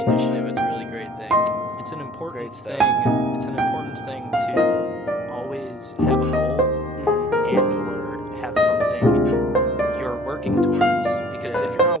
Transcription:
0.00 1.28 A#4 medium
0.00 0.59 F5 medium
0.07 3.04 C3 medium
0.07 3.04 A#3 medium
0.07 3.06 C4 medium
0.07 3.05 D#4 medium
0.57 1.27 G5 medium
1.31 2.77 D#5 medium
1.31 2.26 C6 medium
2.80 3.58 G#5 loud
3.05 6.04 C3 medium
3.05 6.04 A#3 medium
3.05 4.53 D#4 medium
3.58 4.34 G5 medium
4.33 4.54 F5 medium
4.53 6.03 C4 soft
4.53 6.04 D#4 soft
4.53 6.05 F4 soft
4.53 6.01 A#4 medium
4.53 5.03 D#5 medium
5.07 5.77 D5 medium
5.99 9.00 D#2 soft
5.99 9.02 D#3 medium
6.07 9.04 C4 medium
6.07 7.53 G4 medium
6.33 6.55 D#5 medium
6.59 7.03 C5 medium
7.07 7.30 G#4 medium
7.32 7.55 A#4 medium
7.52 9.02 G3 soft
7.52 9.03 D4 soft
7.52 9.03 G4 soft
7.57 8.26 C5 medium
8.56 8.79 D#5 loud
8.80 9.25 D5 medium
9.01 10.51 D2 medium
9.01 10.52 C3 medium
9.01 10.53 G#3 medium
9.06 10.54 F4 medium
9.32 9.54 A#4 medium
9.55 9.78 C5 medium
9.79 10.49 D5 medium
10.46 11.96 G2 soft
10.46 11.96 D3 soft
10.53 11.96 B3 soft
10.53 11.96 F4 medium
10.81 11.03 F5 medium
11.05 11.50 D5 medium
11.54 11.77 B4 medium
11.79 11.96 C5 medium

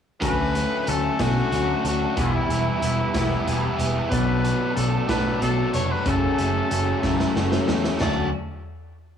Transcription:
0.21 0.63 D2 medium
0.21 0.85 D3 loud
0.21 0.55 F#3 medium
0.21 0.56 A3 medium
0.21 0.55 C#4 medium
0.21 0.53 F#4 loud
0.21 0.90 B4 loud
0.21 kick loud
0.21 closed hi-hat medium
0.54 1.19 F#3 medium
0.54 0.86 A3 medium
0.54 0.87 C#4 medium
0.54 0.88 F#4 medium
0.54 closed hi-hat medium
0.86 1.08 D2 medium
0.86 1.21 D3 medium
0.86 1.20 A3 medium
0.86 1.19 C#4 medium
0.86 1.18 F#4 medium
0.86 1.23 A4 medium
0.86 closed hi-hat medium
1.19 1.40 B2 medium
1.19 1.50 D3 medium
1.19 1.52 F#3 medium
1.19 1.51 A3 medium
1.19 1.52 C#4 medium
1.19 1.53 F#4 medium
1.19 1.85 F#4 loud
1.19 kick medium
1.19 snare loud
1.19 closed hi-hat medium
1.51 1.72 D2 medium
1.51 2.15 D3 medium
1.51 1.85 F#3 medium
1.51 2.15 A3 medium
1.51 2.16 C#4 medium
1.51 2.16 F#4 medium
1.51 closed hi-hat medium
1.84 2.05 D2 medium
1.84 2.16 F#3 medium
1.84 2.15 A3 medium
1.84 2.15 D4 medium
1.84 2.17 F#4 medium
1.84 closed hi-hat medium
2.16 2.38 E1 medium
2.16 2.80 E3 medium
2.16 2.51 G3 medium
2.16 2.50 B3 medium
2.16 2.48 E4 medium
2.16 3.77 E4 medium
2.16 kick loud
2.16 closed hi-hat medium
2.48 2.69 E1 medium
2.48 2.82 G3 medium
2.48 2.83 B3 medium
2.48 2.84 E4 medium
2.48 closed hi-hat medium
2.81 3.02 E1 medium
2.81 3.16 E3 medium
2.81 3.16 G3 medium
2.81 3.14 B3 medium
2.81 3.13 E4 medium
2.81 closed hi-hat medium
3.14 3.35 E1 medium
3.14 3.45 E3 medium
3.14 3.46 G3 medium
3.14 3.47 B3 medium
3.14 3.48 E4 medium
3.14 kick medium
3.14 snare loud
3.14 closed hi-hat medium
3.46 3.67 E1 medium
3.46 4.10 E3 medium
3.46 4.10 G3 medium
3.46 4.11 B3 medium
3.46 4.11 E4 medium
3.46 closed hi-hat medium
3.78 3.99 E1 medium
3.78 4.10 G3 medium
3.78 4.10 B3 medium
3.78 4.09 E4 medium
3.78 closed hi-hat medium
4.10 4.52 B1 medium
4.10 4.75 B2 medium
4.10 4.45 F#3 medium
4.10 4.44 A3 medium
4.10 4.43 B3 medium
4.10 4.41 D4 medium
4.10 4.72 B4 medium
4.10 kick loud
4.10 closed hi-hat medium
4.42 4.77 F#3 medium
4.42 4.77 A3 medium
4.42 5.07 B3 medium
4.42 4.78 D4 medium
4.42 closed hi-hat medium
4.75 4.97 B1 medium
4.75 5.09 B2 medium
4.75 5.10 F#3 medium
4.75 5.09 A3 medium
4.75 5.06 D4 medium
4.75 5.06 A4 medium
4.75 closed hi-hat medium
5.08 5.30 A2 medium
5.08 5.39 B2 medium
5.08 5.41 F#3 medium
5.08 5.42 A3 medium
5.08 5.41 B3 medium
5.08 5.42 D4 loud
5.08 5.39 B4 medium
5.08 kick medium
5.08 snare loud
5.08 closed hi-hat medium
5.40 5.62 B1 medium
5.40 6.04 B2 medium
5.40 6.07 F#3 medium
5.40 6.08 A3 medium
5.40 5.73 B3 medium
5.40 6.06 D4 medium
5.40 5.72 A4 medium
5.40 closed hi-hat medium
5.73 5.94 F1 medium
5.73 6.06 F#3 medium
5.73 6.05 B3 medium
5.73 6.04 D4 medium
5.73 5.93 C#5 loud
5.73 closed hi-hat medium
5.91 6.09 B4 medium
6.05 6.26 F#1 medium
6.05 6.71 F#2 medium
6.05 6.69 C#3 medium
6.05 6.40 F#3 loud
6.05 6.39 A3 medium
6.05 6.37 C#4 medium
6.05 7.37 A4 medium
6.05 kick loud
6.05 closed hi-hat medium
6.38 6.59 F#1 medium
6.38 6.70 F#3 medium
6.38 6.71 A3 medium
6.38 6.72 C#4 medium
6.38 closed hi-hat medium
6.70 6.92 F#1 medium
6.70 7.03 C#3 medium
6.70 7.03 F#3 medium
6.70 7.02 A3 medium
6.70 7.01 C#4 medium
6.70 closed hi-hat medium
7.02 7.24 F#1 medium
7.02 7.69 F#2 medium
7.02 7.34 C#3 medium
7.02 7.35 F#3 medium
7.02 7.36 A3 medium
7.02 7.37 C#4 medium
7.02 kick medium
7.02 snare medium
7.19 snare medium
7.35 7.56 F#1 medium
7.35 7.98 C#3 medium
7.35 7.99 F#3 medium
7.35 8.00 A3 medium
7.35 8.00 C#4 medium
7.35 snare medium
7.52 snare medium
7.68 7.89 E2 medium
7.68 8.00 F#3 soft
7.68 7.99 A3 medium
7.68 7.99 C#4 medium
7.68 snare medium
7.84 snare medium
8.00 8.31 D2 medium
8.00 8.27 D3 medium
8.00 8.27 F#3 loud
8.00 8.27 A3 medium
8.00 8.28 C#4 medium
8.00 8.27 D4 loud
8.00 8.27 F#4 loud
8.00 8.31 D5 medium
8.00 snare loud
8.00 floor tom loud
8.00 china medium

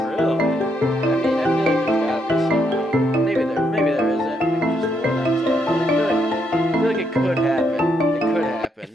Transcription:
0.00 3.52 G4 medium
0.00 0.25 C5 medium
0.00 3.53 C5 medium
0.00 0.25 G5 medium
0.18 0.46 E3 medium
0.18 0.46 G4 medium
0.18 0.46 E5 medium
0.39 0.67 A3 medium
0.39 0.67 C4 medium
0.39 0.67 D5 medium
0.60 0.88 G4 medium
0.60 0.88 A4 medium
0.81 1.09 C3 medium
0.81 1.09 C4 medium
0.81 1.09 A4 medium
1.03 1.31 E4 medium
1.03 1.30 D5 medium
1.24 1.52 C4 medium
1.24 1.52 C5 medium
1.45 1.73 E3 medium
1.45 1.73 G4 medium
1.45 1.73 G5 medium
1.66 1.94 D4 medium
1.66 1.94 C5 medium
1.87 2.15 A3 medium
1.87 2.15 E4 medium
1.87 2.15 E5 medium
2.08 2.36 C5 medium
2.08 2.36 G5 medium
2.30 2.57 E3 medium
2.30 2.57 G4 medium
2.30 2.57 E5 medium
2.51 2.78 A3 medium
2.51 2.78 C4 medium
2.51 2.78 D5 medium
2.72 3.00 G4 medium
2.72 2.99 A4 medium
2.93 3.21 C3 medium
2.93 3.21 C4 medium
2.93 3.21 A4 medium
3.14 3.42 E4 medium
3.14 3.42 D5 medium
3.35 3.63 C4 medium
3.35 3.63 C5 medium
3.56 3.84 E3 medium
3.56 3.84 G4 medium
3.56 3.84 G5 medium
3.78 4.05 D4 medium
3.78 7.75 F4 medium
3.78 4.05 D5 medium
3.78 7.75 E5 medium
3.98 4.26 A3 medium
3.98 4.26 E4 medium
3.98 4.26 F5 medium
4.19 4.47 C5 medium
4.19 4.47 A5 medium
4.40 4.69 E3 medium
4.40 4.69 F4 medium
4.40 4.68 F5 medium
4.61 4.90 A3 medium
4.61 4.90 C4 medium
4.61 4.89 E5 medium
4.83 5.11 A4 medium
5.04 5.32 C3 medium
5.04 5.32 C4 medium
5.04 5.32 C5 medium
5.25 5.53 E4 medium
5.25 5.53 E5 medium
5.46 5.74 C4 medium
5.46 5.74 C5 medium
5.46 5.74 D5 medium
5.67 5.95 E3 medium
5.67 5.95 F4 medium
5.67 5.95 A5 medium
5.89 6.16 D4 medium
5.89 6.16 D5 medium
6.10 6.38 A3 medium
6.10 6.38 E4 medium
6.10 6.37 F5 medium
6.31 6.59 C5 medium
6.31 6.59 A5 medium
6.52 6.80 E3 medium
6.52 6.80 F4 medium
6.52 6.80 F5 medium
6.73 7.01 A3 medium
6.73 7.01 C4 medium
6.73 7.01 E5 medium
6.95 7.22 A4 medium
7.16 7.43 C3 medium
7.16 7.43 C4 medium
7.16 7.43 C5 medium
7.37 7.64 E4 medium
7.37 7.64 E5 medium
7.58 7.85 C4 medium
7.58 7.85 C5 medium
7.58 7.85 D5 medium
7.79 8.07 E3 loud
7.79 8.06 F4 medium
7.79 8.06 A5 medium
8.00 8.28 D4 medium
8.00 8.65 F4 medium
8.00 8.28 D5 medium
8.00 8.65 D5 medium
8.21 8.49 A3 medium
8.21 8.49 E4 medium
8.21 8.49 F5 medium
8.43 8.65 C5 medium
8.43 8.65 A5 medium

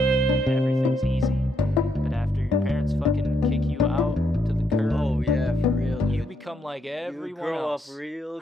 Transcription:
0.00 0.37 C2 medium
0.00 1.20 C5 loud
0.29 0.60 D4 medium
0.46 0.92 C3 loud
0.85 1.15 E4 medium
1.03 1.48 C2 medium
1.23 1.53 C4 medium
1.59 1.89 G1 medium
1.59 muted nylon-string guitar stroke medium
1.77 2.07 E4 medium
1.95 2.10 D2 loud
2.14 2.44 G1 loud
2.52 2.66 G2 medium
2.52 2.82 D4 medium
2.69 3.00 D2 loud
3.05 3.21 G1 medium
3.05 3.36 D4 medium
3.25 3.70 D2 medium
3.42 3.73 B3 medium
3.80 4.10 A1 loud
3.80 3.95 D4 loud
3.98 4.29 E4 medium
4.16 4.32 E2 loud
4.34 4.65 A1 loud
4.72 4.87 A2 medium
4.72 5.03 D4 medium
4.90 5.21 D2 loud
5.27 5.42 D2 medium
5.27 5.58 D4 medium
5.46 5.92 A1 loud
5.64 5.95 B3 medium
6.00 6.18 G1 medium
6.00 6.11 G3 medium

